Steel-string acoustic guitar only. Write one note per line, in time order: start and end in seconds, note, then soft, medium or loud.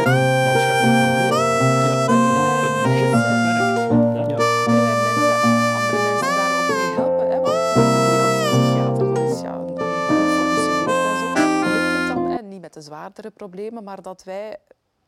0.00 0.83 A#3 medium
0.06 0.81 C3 medium
0.55 1.31 A#4 medium
0.82 1.59 C3 medium
0.82 2.07 A#3 medium
1.31 3.10 A#4 medium
1.60 2.36 C3 medium
2.08 3.91 A#3 medium
2.36 2.84 D3 medium
2.85 3.13 C3 medium
3.13 3.89 A#2 medium
3.60 3.76 G4 medium
3.76 4.37 A#4 medium
3.90 4.65 A#2 medium
3.90 5.15 D4 medium
4.39 6.19 A#4 medium
4.66 5.42 A#2 medium
5.16 6.19 D4 medium
5.43 6.18 A#2 medium
5.93 6.19 G#4 medium
6.21 6.96 F2 medium
6.69 7.46 A4 medium
6.97 7.76 F2 medium
6.97 7.72 C4 medium
7.47 7.73 A4 medium
7.75 8.51 C3 medium
7.75 9.28 G3 medium
7.75 8.53 A#3 medium
7.75 9.29 E4 medium
7.75 8.23 A#4 medium
8.24 9.00 A#4 medium
8.52 9.31 C3 medium
8.52 9.32 A#3 medium
9.01 9.16 G4 medium
9.16 9.31 A#4 medium
9.31 10.08 F2 medium
9.81 10.56 A4 medium
10.09 10.85 F2 medium
10.09 11.36 D#4 medium
10.57 12.37 A4 medium
10.86 11.64 F2 medium
11.38 12.37 D#4 medium
11.65 12.37 F2 medium
12.16 12.37 F4 medium